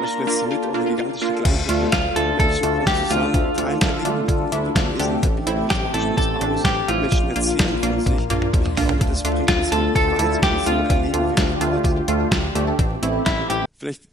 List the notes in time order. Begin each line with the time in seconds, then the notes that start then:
Already playing: A#3 D4 F4 A#4
0.03 D4
0.27 A#3 D4 F4
0.39 F4
0.45 A4
0.51 F4
0.62 G4
0.74 A#3 D4 F4 A4
0.86 F4
0.98 F4
1.10 D4
1.21 A#3 D4 F4
1.33 A4
1.45 D2 D3 D4 F4 A4, kick, closed hi-hat, crash
1.69 D2 A3 D4 F4, closed hi-hat
1.92 D2 F4, kick, snare, closed hi-hat
2.16 D2 A3 D4 F4 A4, closed hi-hat
2.39 D2 A4, kick, closed hi-hat
2.63 D2 A3 D4 F4, closed hi-hat
2.87 D2 G4, kick, snare, closed hi-hat
3.10 D2 A3 D4 F4, closed hi-hat
3.34 D2, kick, closed hi-hat
3.58 D2 A3 D4 F4, closed hi-hat
3.81 D2, kick, snare, closed hi-hat
4.05 D2 A3 D4 F4, closed hi-hat
4.28 D2, kick, closed hi-hat
4.52 D2 A3 D4 E4, closed hi-hat
4.76 D2, kick, snare, closed hi-hat
4.99 D2 A3 D4 G4, closed hi-hat
5.23 A1 A3 C4 G4, kick, closed hi-hat
5.47 A1 A3 C4 E4, closed hi-hat
5.70 A1 G4, kick, snare, closed hi-hat
5.94 A1 A3 C4 E4 A4, closed hi-hat
6.17 A1 A4, kick, closed hi-hat
6.41 A1 A3 C4 D4, closed hi-hat
6.64 A1 G4, kick, snare, closed hi-hat
6.88 A1 A3 C4 E4 F4, closed hi-hat
7.12 A#1 A#3 D4 F4, kick, closed hi-hat
7.36 A#1 A#3 D4 F4, closed hi-hat
7.59 A#1, kick, snare, closed hi-hat
7.83 A#1 A#3 D4 F4, closed hi-hat
8.06 A#1, kick, closed hi-hat, high tom
8.18 high tom
8.30 A#1 A#3 D4 F4, closed hi-hat, mid tom
8.42 mid tom
8.53 A#1, kick, closed hi-hat, mid tom
8.66 mid tom
8.77 A#1 A#3 D4 F4, floor tom, open hi-hat
8.89 floor tom
9.01 D2 D3 D4 A4, kick, closed hi-hat
9.25 D2 A3 D4 F4, closed hi-hat
9.48 D2 D4 F4, kick, snare, closed hi-hat
9.72 D2 A3 D4 F4 A4, closed hi-hat
9.84 F4
9.95 D2 F4 A4, kick, closed hi-hat
10.07 G4
10.19 D2 A3 D4 E4 A4, closed hi-hat
10.31 F4
10.42 D2 F4 G4, kick, snare, closed hi-hat
10.55 D4
10.66 D2 A3 D4 F4, closed hi-hat
10.78 A4
10.90 D2 D4 G4, kick, closed hi-hat
11.14 D2 A3 D4 F4, closed hi-hat
11.37 D2 D4, kick, snare, closed hi-hat
11.61 D2 A3 D4 F4, closed hi-hat
11.73 F4
11.84 D2 F4, kick, closed hi-hat
11.96 G4
12.08 D2 A3 D4 F4 A4, closed hi-hat
12.20 F4
12.31 D2 F4, kick, snare, closed hi-hat
12.44 D4
12.55 D2 A3 D4 F4 G4, closed hi-hat
12.67 A4
12.79 A1 A3 C4 G4, kick, closed hi-hat
13.03 A1 A3 C4 E4, closed hi-hat
13.26 A1 C4 E4, kick, snare, closed hi-hat
13.50 A1 A3 C4 E4 G4, closed hi-hat
13.62 E4